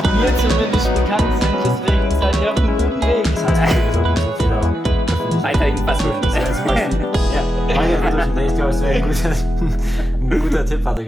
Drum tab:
CC |--------|--------|--------|-------x|
HH |xxxxxxxx|xxxxxxxx|xxxxxxxx|xxxxxxx-|
SD |--o---o-|--o---o-|--o---o-|--o-----|
T1 |--------|--------|--------|------o-|
BD |o--o-o--|o--o---o|o--o-o--|o--o---o|

CC |--------|--------|
HH |--------|--------|
SD |--------|--------|
T1 |--------|--------|
BD |--------|--------|